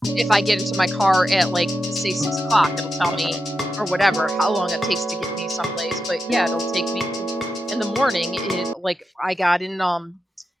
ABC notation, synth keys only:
X:1
M:4/4
L:1/8
Q:1/4=110
K:Bdor
V:1 name="Synth keys"
[B,,G,Dc]4- [B,,G,Dc] [B,,G,Dc]3 | [D,CFe]6- [D,CFe] [A,FB=c^c]- | [A,FB=c^c]6- [A,FB=c^c] [^A,EGc]- | [^A,EGc]6- [A,EGc] [A,EGc] |]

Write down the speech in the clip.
If I get into my car at like say six o'clock, it'll tell uh-huh. me or whatever how long it takes to get me someplace. But yeah, it'll take me in the morning. It like I got in um